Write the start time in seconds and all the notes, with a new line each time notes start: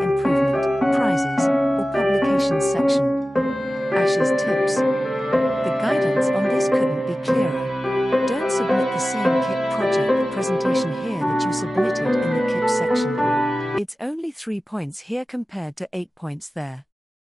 Already playing: C#2 G4
0.25 C#4 C#5
0.53 G4 E5
0.81 C#4 F#5
1.38 C#2 C#4 E5
1.94 G4 D5
2.22 C#4 C#5
2.51 G4
2.79 C#4
3.35 D2 C3 G3 C4 D4 C5
3.92 G4 D5
4.20 C4
4.48 G4
4.76 C4 C5
5.05 A4
5.33 D2 C4 E5
5.89 G4 D5
6.16 C4 D5
6.45 G4
6.72 C4
7.28 C2 C4 E4 B4
7.84 G4
8.12 C4 C5
8.40 G4 E5
8.69 C4 F#5
9.25 C2 A3 C4 E5
9.80 G4 D5
10.09 C4 C5
10.37 G4
10.65 C4
11.21 B1 B2 A3 D4 F#4
11.77 F#4 D5
12.05 B3 C5
12.32 B4
12.62 A4
12.88 B3 A4
13.17 B1 D3 D4 E4 G4 B4
13.74 G4